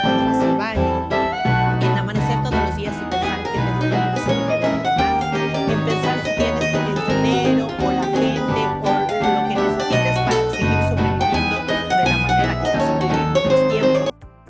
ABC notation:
X:1
M:4/4
L:1/16
Q:"Swing" 1/4=170
K:E
V:1 name="Soprano saxophone"
=g2 z8 z2 e2 f2- | f2 z12 z2 | z16 | z16 |
z16 | z16 | z16 | z16 |
z16 | z16 |]
V:2 name="Steel-string acoustic guitar"
z16 | z16 | z2 F2 G2 ^A2 B2 D2 F2 B2 | c2 d2 e2 f2 =g2 =f2 d2 =d2 |
c2 F2 B2 d2 c2 d2 B2 A2 | ^A2 F2 G2 =F2 ^F2 =G2 ^G2 B2- | B2 z2 =g2 =f2 ^f2 g2 e2 =d2 | d2 F2 A2 d4 z4 =g2 |
g2 B2 d2 f2 g2 f2 e2 d2 | c2 F2 A2 c2 ^B2 A2 (3B2 c2 c2 |]
V:3 name="Steel-string acoustic guitar"
[E,=G,=CEA]2 [CEA]2 [E,G,CEA] z3 [E,G,CEA]2 z2 [E,G,CEA] z3 | [B,,F,A,DF]2 [A,DF]2 [B,,F,A,DF] z3 [B,,F,A,DF]2 z2 [B,,F,A,DF] z3 | [E,B,DG]2 z2 [E,B,DG] z3 [E,B,DG]2 z2 [E,B,DG] z [B,DG]2 | [E,G,CG^A]2 z2 [E,G,CGA] z3 [D,^A,C=GA]2 z2 [D,A,CGA] z [CGA]2 |
[D,F,B,DG]2 z2 [D,F,B,DG] z3 [D,F,B,DG]2 z2 [D,F,B,DG] z [B,DG]2 | [D,F,^B,DG]2 z2 [D,F,B,DG] z3 [D,F,B,DG]2 z2 [D,F,B,DG] z [B,DG]2 | [=D,F,B,=D=G]2 z2 [D,F,B,DG] z3 [D,F,B,DG]2 z2 [D,F,B,DG] z [B,DG]2 | [B,,F,A,DF]2 z2 [B,,F,A,DF] z3 [B,,F,A,DF]2 z2 [B,,F,A,DF] z [A,DF]2 |
[E,B,DG]2 z2 [E,B,DG] z3 [E,B,DG]2 z2 [E,B,DG] z [B,DG]2 | [D,F,CDA]2 z2 [D,F,CDA] z3 [D,F,^B,DG]2 z2 [D,F,B,DG] z [B,DG]2 |]
V:4 name="Steel-string acoustic guitar"
[E,=G,=CEA]2 z2 [E,G,CEA] z3 [E,G,CEA]2 z2 [E,G,CEA] z3 | [B,,F,A,DFB]2 z2 [B,,F,A,DFB] z3 [B,,F,A,DFB]2 z2 [B,,F,A,DFB] z3 | [E,G,B,DG]2 z2 [E,G,B,DG] z3 [E,G,B,DG]2 z2 [E,G,B,DG] z3 | [E,G,CG^A]2 z2 [E,G,CGA] z3 [D,^A,C=GA]2 z2 [D,A,CGA] z3 |
[D,F,B,DG]2 z2 [D,F,B,DG] z3 [D,F,B,DG]2 z2 [D,F,B,DG] z3 | [D,F,^B,DG]2 z2 [D,F,B,DG] z3 [D,F,B,DG]2 z2 [D,F,B,DG] z3 | [=D,F,B,=D=G]2 z2 [D,F,B,DG] z3 [D,F,B,DG]2 z2 [D,F,B,DG] z3 | [B,,F,A,DFB]2 z2 [B,,F,A,DFB] z3 [B,,F,A,DFB]2 z2 [B,,F,A,DFB] z3 |
[E,G,B,DG]2 z2 [E,G,B,DG] z3 [E,G,B,DG]2 z2 [E,G,B,DG] z3 | [D,F,CDA]2 z2 [D,F,CDA] z3 [D,F,^B,DG]2 z2 [D,F,B,DG] z3 |]
V:5 name="Upright bass" clef=bass
A,,,8 E,,8 | B,,,8 C,,4 D,,4 | E,,8 B,,,8 | ^A,,,8 D,,8 |
G,,,8 D,,8 | G,,,8 D,,8 | =G,,,8 =D,,8 | B,,,8 F,,,8 |
E,,8 B,,,8 | D,,8 G,,,8 |]